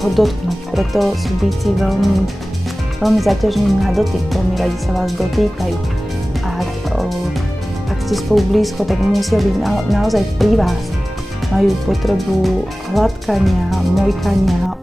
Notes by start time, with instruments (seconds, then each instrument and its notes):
Already playing: tine electric piano F3 C4 D4 G4, clean electric guitar D4 F4 G4 A#4, violin section A#4
0.00 shaker
0.12 fingered electric bass C2, closed hi-hat, shaker
0.24 violin section A#4, kick, snare, closed hi-hat, shaker
0.38 closed hi-hat
0.50 open hi-hat, shaker
0.62 muted clean electric guitar stroke, closed hi-hat, shaker
0.74 fingered electric bass A#1, clean electric guitar D#4 F4 G#4 A#4, violin section C5, kick, closed hi-hat, shaker
0.89 closed hi-hat, shaker
1.00 open hi-hat, shaker
1.13 fingered electric bass F2, clean electric guitar D#4 F4 G#4 C5, closed hi-hat, shaker
1.25 violin section A#4, kick, snare, closed hi-hat, shaker
1.39 closed hi-hat, shaker
1.51 fingered electric bass A#1, tine electric piano F3 A#3 D#4 G#4, open hi-hat, shaker
1.64 tine electric piano F3 A#3 D#4 G#4, closed hi-hat, shaker
1.76 clean electric guitar D#4 F4 G#4 A#4, violin section G#4, kick, closed hi-hat, shaker
1.89 closed hi-hat, shaker
2.02 fingered electric bass F1, tine electric piano F3 A#3 D#4 G4, open hi-hat, shaker
2.15 tine electric piano F3 A#3 D#4 A#4, kick, closed hi-hat, shaker
2.28 snare, closed hi-hat, shaker
2.40 tine electric piano F3 A#3 D#4 G#4, snare, closed hi-hat, shaker
2.53 fingered electric bass F2, open hi-hat, shaker
2.66 muted clean electric guitar stroke, snare, open hi-hat, shaker
2.79 fingered electric bass C2, clean electric guitar D#4 G4 A#4 C5, violin section C5, kick, closed hi-hat, shaker
2.92 closed hi-hat, shaker
3.05 open hi-hat, shaker
3.17 fingered electric bass G1, clean electric guitar D#4 G4 A#4 D#5, violin section C5, closed hi-hat, shaker
3.29 kick, snare, closed hi-hat, shaker
3.43 closed hi-hat
3.54 fingered electric bass C2, tine electric piano D#3 A#3 C4 G4, violin section G#4, open hi-hat, shaker
3.67 tine electric piano D#3 A#3 C4 G4, closed hi-hat, shaker
3.80 clean electric guitar D#4 G4 A#4 C5, violin section A#4, kick, closed hi-hat, shaker
3.94 fingered electric bass G1, closed hi-hat, shaker
4.06 open hi-hat, shaker
4.19 fingered electric bass D#2, closed hi-hat, shaker
4.31 violin section G#4, kick, snare, closed hi-hat, shaker
4.45 closed hi-hat
4.57 clean electric guitar D#4 F4 G#4 C5, open hi-hat, shaker
4.70 closed hi-hat, shaker
4.82 fingered electric bass F1, violin section C5, kick, closed hi-hat, shaker
4.96 closed hi-hat, shaker
5.08 open hi-hat, shaker
5.20 fingered electric bass C2, clean electric guitar D#4 F4 G#4 C5, violin section C5, closed hi-hat, shaker
5.33 kick, snare, closed hi-hat, shaker
5.46 closed hi-hat
5.58 fingered electric bass F1, tine electric piano F3 C4 D#4 G#4, violin section G#4, open hi-hat, shaker
5.70 tine electric piano F3 C4 D#4 G#4, closed hi-hat, shaker
5.83 clean electric guitar D#4 F4 G#4 C5, violin section A#4, kick, closed hi-hat, shaker
5.97 closed hi-hat, shaker
6.09 fingered electric bass F1, clean electric guitar G5, open hi-hat, shaker
6.22 fingered electric bass C2, kick, closed hi-hat, shaker
6.34 violin section A#4, clean electric guitar F5, kick, snare, closed hi-hat, shaker
6.49 closed hi-hat
6.59 fingered electric bass G1, clean electric guitar D4 F4 G4 C5, open hi-hat, shaker
6.73 open hi-hat, shaker
6.85 fingered electric bass G1, violin section C5, kick, closed hi-hat, shaker
6.99 closed hi-hat, shaker
7.11 open hi-hat, shaker
7.23 fingered electric bass D2, clean electric guitar D4 F4 G4 C5, closed hi-hat, shaker
7.35 violin section D5, kick, snare, closed hi-hat, shaker
7.49 closed hi-hat
7.60 fingered electric bass G1, tine electric piano F3 C4 D4 G4, violin section C5, open hi-hat, shaker
7.74 tine electric piano F3 C4 D4 G4, closed hi-hat, shaker
7.86 clean electric guitar D4 F4 G4 C5, violin section A#4, kick, closed hi-hat, shaker
8.00 fingered electric bass G2, closed hi-hat, shaker
8.13 open hi-hat, shaker
8.25 fingered electric bass C2, closed hi-hat, shaker
8.37 violin section A#4, kick, snare, closed hi-hat, shaker
8.51 closed hi-hat
8.64 open hi-hat, shaker
8.76 muted clean electric guitar stroke, closed hi-hat, shaker
8.89 fingered electric bass A#1, clean electric guitar D#4 F4 G#4 A#4, violin section C5, kick, closed hi-hat, shaker
9.02 closed hi-hat, shaker
9.14 open hi-hat, shaker
9.27 fingered electric bass F2, clean electric guitar D#4 F4 G#4 C5, closed hi-hat, shaker
9.39 violin section A#4, kick, snare, closed hi-hat, shaker
9.52 closed hi-hat, shaker
9.65 fingered electric bass A#1, tine electric piano F3 A#3 D#4 G#4, violin section F5, open hi-hat, shaker
9.78 tine electric piano F3 A#3 D#4 G#4, closed hi-hat, shaker
9.90 clean electric guitar D#4 F4 G#4 A#4, violin section D#5, kick, closed hi-hat, shaker
10.04 closed hi-hat, shaker
10.15 fingered electric bass A#1, open hi-hat, shaker
10.29 fingered electric bass F1, kick, closed hi-hat, shaker
10.41 violin section A#4, clean electric guitar D#5, kick, snare, closed hi-hat, shaker
10.54 fingered electric bass D#2, closed hi-hat
10.67 fingered electric bass A#1, clean electric guitar G5, open hi-hat, shaker
10.79 fingered electric bass A#1, muted clean electric guitar stroke, open hi-hat, shaker
10.91 fingered electric bass C2, clean electric guitar D#4 G4 A#4 C5, violin section C5, kick, closed hi-hat, shaker
11.05 closed hi-hat, shaker
11.17 open hi-hat, shaker
11.30 fingered electric bass G1, clean electric guitar D#4 G4 A#4 D5, closed hi-hat, shaker
11.42 violin section D5, kick, snare, closed hi-hat, shaker
11.55 closed hi-hat
11.68 fingered electric bass C2, tine electric piano D#3 A#3 C4 G4, violin section C5, open hi-hat, shaker
11.80 tine electric piano D#3 A#3 C4 G4, closed hi-hat, shaker
11.94 clean electric guitar D#4 G4 A#4 D#5, violin section A#4, kick, closed hi-hat, shaker
12.07 fingered electric bass G1, closed hi-hat, shaker
12.19 open hi-hat, shaker
12.33 fingered electric bass D#2, closed hi-hat, shaker
12.44 violin section G#4, kick, snare, closed hi-hat, shaker
12.58 closed hi-hat
12.69 clean electric guitar D#4 F4 G#4 C5, open hi-hat, shaker
12.83 closed hi-hat, shaker
12.95 fingered electric bass F1, kick, closed hi-hat, shaker
13.09 closed hi-hat, shaker
13.22 open hi-hat, shaker
13.34 fingered electric bass C2, clean electric guitar D#4 F4 G#4 C5, closed hi-hat, shaker
13.46 kick, snare, closed hi-hat, shaker
13.60 closed hi-hat
13.71 fingered electric bass F1, tine electric piano F3 C4 D#4 G#4, open hi-hat, shaker
13.83 tine electric piano F3 C4 D#4 G#4, closed hi-hat, shaker
13.97 clean electric guitar D#4 F4 G#4 C5, kick, closed hi-hat, shaker
14.10 closed hi-hat, shaker
14.22 fingered electric bass F1, open hi-hat, shaker
14.35 fingered electric bass C2, kick, closed hi-hat, shaker
14.48 violin section C5, kick, snare, closed hi-hat, shaker
14.61 closed hi-hat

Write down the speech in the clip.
ho dotknúť. Preto sú bíci veľmi, veľmi zaťažení na dotyk, veľmi radi sa vás dotýkajú. Ak, o, ak ste spolu blízko, tak musia byť na, naozaj pri vás. Majú potrebu hladkania, mojkania,